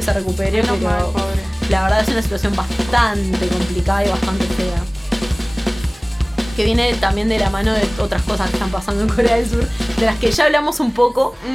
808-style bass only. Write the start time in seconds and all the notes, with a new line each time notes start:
Already playing: D2
0.27 D2
1.00 D2
1.62 C2
2.43 C2
3.15 C2
3.87 C2
4.50 G1
5.31 A1
6.02 A1
6.74 A1
7.37 G1
8.18 A1
8.90 A1
9.62 A1
10.25 G1